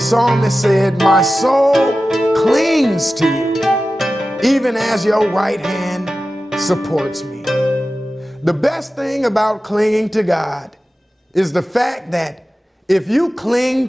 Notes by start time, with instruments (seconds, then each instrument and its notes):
Already playing: lute C3 G3
0.27 lute C3 G3
0.63 lute C3 G3
1.00 lute A3 E4, oud G4
1.18 lute A3 E4
1.37 lute A3 E4
1.73 lute A3 E4, oud A4
2.10 lute A3 E4, oud A4
2.46 lute A3 E4
2.65 oud A#4
2.79 oud A4
2.83 lute A3 E4
2.94 oud A#4
3.08 oud A4
3.21 lute A3 E4
3.55 oud A4
3.61 lute A3 E4, oud G4
4.00 lute G3 D4, oud C5
4.19 lute G3 D4
4.39 lute G3 D4
4.80 lute G3 D4
5.21 lute G3 D4
5.64 lute G3 D4
6.07 lute G3 D4
6.52 lute G3 D4
6.98 lute G3 D4
7.44 lute C3 G3, oud C5